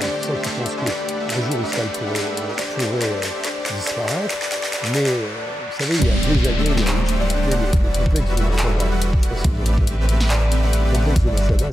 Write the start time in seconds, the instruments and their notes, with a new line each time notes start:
Already playing: 808-style bass D1, string section D3 A3 C4 G4, felt piano G4 C5, riser
0.00 felt piano D3 D4 G4 C5, supersaw synth A3 D4 G4 C5 D5, kalimba D5, snare, closed hi-hat
0.23 closed hi-hat
0.34 supersaw synth A3 D4 G4 C5 E5
0.44 snare, closed hi-hat
0.66 closed hi-hat
0.77 supersaw synth A3 D4 G4 C5 E5
0.85 808-style bass E1, felt piano D3 D4 G4 B4, string section E3 G3 D4 F#5, supersaw synth A3 D4 G4 B4 D5, kalimba D5, snare, closed hi-hat
1.09 closed hi-hat
1.20 supersaw synth A3 D4 G4 B4 E5
1.30 snare, closed hi-hat
1.52 closed hi-hat
1.63 supersaw synth A3 D4 G4 B4 E5
1.71 felt piano D3 D4 G4 B4, supersaw synth A3 D4 G4 B4 D5, kalimba D5, snare, closed hi-hat
1.94 closed hi-hat
2.06 supersaw synth A3 D4 G4 B4 E5
2.16 snare, closed hi-hat
2.37 closed hi-hat
2.49 supersaw synth A3 D4 G4 B4 E5
2.57 808-style bass A1, felt piano D3 D4 G4, string section D3 C4 G4, supersaw synth A3 D4 G4 C5 D5, kalimba D5, snare, closed hi-hat
2.61 felt piano C5
2.80 snare, closed hi-hat
2.92 supersaw synth A3 D4 G4 C5 E5
3.00 felt piano D3 D4 G4 C5, supersaw synth A3 D4 G4 C5 D5, kalimba D5, snare, closed hi-hat
3.23 snare, closed hi-hat
3.35 supersaw synth A3 D4 G4 C5 E5
3.43 felt piano D3 D4 G4, supersaw synth A3 D4 G4 C5 D5, kalimba D5, snare, closed hi-hat
3.47 felt piano C5
3.66 snare, closed hi-hat
3.78 supersaw synth A3 D4 G4 C5 E5
3.86 felt piano D3 D4 G4 C5, supersaw synth A3 D4 G4 C5 D5, kalimba D5, snare, closed hi-hat
4.09 snare, closed hi-hat
4.20 supersaw synth A3 D4 G4 C5 E5
4.28 808-style bass G1, felt piano D3 D4 G4, string section G3 F#4, supersaw synth A3 D4 G4 B4 D5, kalimba D5, snare, closed hi-hat
4.33 felt piano B4
4.42 snare
4.50 felt piano D3 D4 G4 B4, supersaw synth A3 D4 G4 B4 D5, kalimba D5, snare, closed hi-hat
4.63 snare
4.71 felt piano D3 D4 G4, supersaw synth A3 D4 G4 B4 D5, kalimba D5, snare, closed hi-hat
4.75 felt piano B4
4.85 snare
4.93 felt piano D3 D4 G4 B4, supersaw synth A3 D4 G4 B4 D5, kalimba D5, snare, closed hi-hat
5.06 snare
5.16 swell
5.80 snare
5.92 snare
6.02 808-style bass D1, string section D3 A3 C4 G4, supersaw synth A3 D4 G4 C5 D5, kalimba D5, kick, closed hi-hat, crash, downlifter
6.23 closed hi-hat
6.35 supersaw synth A3 D4 G4 C5 E5, kick
6.44 closed hi-hat
6.66 closed hi-hat
6.77 supersaw synth A3 D4 G4 C5 E5, snare
6.87 kalimba C5, clap, closed hi-hat
7.09 closed hi-hat
7.20 supersaw synth A3 D4 G4 C5 F#5, kalimba D5
7.30 closed hi-hat
7.42 supersaw synth A3 D4 G4 C5 D5
7.51 supersaw synth A3 D4 G4 C5 F#5, kalimba D5, closed hi-hat
7.73 808-style bass E1, string section E3 G3 D4 F#4, supersaw synth G3, kick, closed hi-hat
7.85 kalimba D5
7.94 closed hi-hat
8.06 supersaw synth G3 E4 F#4 B4 E5, kick
8.16 closed hi-hat
8.37 closed hi-hat
8.49 supersaw synth G3 E4 F#4 B4 E5, kalimba A4
8.59 clap, closed hi-hat
8.80 closed hi-hat
8.92 supersaw synth G3 E4 F#4 B4 F#5
9.02 closed hi-hat
9.13 supersaw synth G3 E4 F#4 B4 D5, kick
9.23 supersaw synth G3 E4 F#4 B4 F#5, closed hi-hat
9.44 808-style bass A1, string section D3 C4 G4 B4, supersaw synth A3 C4 G4 B4, kalimba E5, kick, closed hi-hat
9.66 closed hi-hat
9.78 supersaw synth A3 C4 G4 E5, kick
9.87 closed hi-hat
10.09 closed hi-hat
10.20 supersaw synth A3 C4 G4 B4 E5, snare
10.30 kalimba D5, clap, closed hi-hat
10.52 closed hi-hat
10.63 supersaw synth A3 C4 G4 B4 F#5, kalimba E5
10.73 closed hi-hat
10.85 supersaw synth A3 C4 G4 B4 D5
10.94 supersaw synth A3 C4 G4 B4 F#5, kalimba E5, closed hi-hat
11.16 808-style bass G1, string section G3 B3 F#4, kick, closed hi-hat
11.27 kalimba D5
11.37 closed hi-hat
11.49 supersaw synth G3 D4 F#4 B4 E5, kick
11.59 closed hi-hat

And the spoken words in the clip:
et tout ça, qui pensent qu'un jour Israël pourrait, euh, pourrait euh, disparaître. Mais vous savez, il y a des années, il y a eu ce qu'on a appelé le, le, complexe de Masada. Je ne sais pas si vous avez entendu parler de ça. Le complexe de Masada,